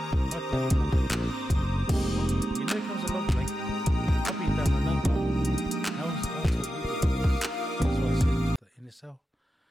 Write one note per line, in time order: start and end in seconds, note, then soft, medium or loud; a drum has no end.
0.00 1.84 D#3 medium
0.00 1.85 A#3 medium
0.00 1.86 C4 medium
0.00 1.86 D4 medium
0.00 1.87 G4 medium
0.00 1.86 C5 medium
0.00 1.85 A#5 medium
0.00 1.86 D6 medium
0.00 1.86 D#6 medium
0.13 0.28 C2 medium
0.13 kick medium
0.31 closed hi-hat medium
0.53 0.67 C3 medium
0.70 0.88 D2 medium
0.70 kick loud
0.70 closed hi-hat medium
0.93 1.07 C2 medium
0.93 kick medium
1.10 1.27 A#1 medium
1.10 clap loud
1.10 closed hi-hat medium
1.50 1.82 F#1 medium
1.50 kick medium
1.50 closed hi-hat medium
1.87 2.38 F1 loud
1.87 1.95 G3 medium
1.87 5.02 G#3 medium
1.87 5.01 A#3 medium
1.87 5.01 C4 medium
1.87 5.02 G5 medium
1.87 5.02 A#5 medium
1.87 5.02 D#6 medium
1.87 kick loud
1.87 closed hi-hat medium
1.87 crash medium
1.92 5.03 G#3 medium
1.92 5.02 D#4 medium
1.92 5.03 G4 medium
2.29 closed hi-hat soft
2.42 closed hi-hat soft
2.50 muted fretless electric bass stroke soft
2.55 closed hi-hat soft
2.69 clap loud
2.69 closed hi-hat medium
3.08 muted fretless electric bass stroke soft
3.08 closed hi-hat medium
3.29 3.43 G1 medium
3.29 kick medium
3.29 clap medium
3.48 closed hi-hat medium
3.69 muted fretless electric bass stroke soft
3.86 4.18 A#1 medium
3.86 kick loud
3.86 closed hi-hat medium
4.08 kick medium
4.25 clap loud
4.25 closed hi-hat medium
4.48 4.62 G#1 medium
4.66 4.97 C#2 medium
4.66 kick medium
4.66 closed hi-hat medium
5.03 5.54 C2 loud
5.03 7.77 F3 medium
5.03 7.77 A#3 medium
5.03 7.78 D4 medium
5.03 7.78 A#4 medium
5.03 7.79 F5 medium
5.03 8.56 D6 medium
5.03 7.79 D#6 medium
5.03 kick loud
5.03 closed hi-hat medium
5.07 7.79 D#4 medium
5.07 5.14 F4 medium
5.15 7.83 G4 medium
5.45 closed hi-hat soft
5.58 closed hi-hat soft
5.66 muted fretless electric bass stroke soft
5.71 closed hi-hat soft
5.85 clap loud
5.85 closed hi-hat medium
6.23 muted fretless electric bass stroke soft
6.23 closed hi-hat medium
6.45 6.59 A#1 medium
6.45 kick loud
6.45 clap medium
6.64 closed hi-hat medium
6.84 muted fretless electric bass stroke soft
7.02 7.34 C2 medium
7.02 kick medium
7.02 closed hi-hat medium
7.24 kick medium
7.41 clap loud
7.41 closed hi-hat medium
7.80 8.56 A1 loud
7.80 8.56 E3 medium
7.80 8.56 B3 medium
7.80 8.56 C4 medium
7.80 8.56 G5 medium
7.80 8.56 C6 medium
7.80 kick medium
7.80 closed hi-hat medium
7.84 8.56 D4 medium
7.84 8.56 G4 medium
8.21 kick loud
8.21 closed hi-hat medium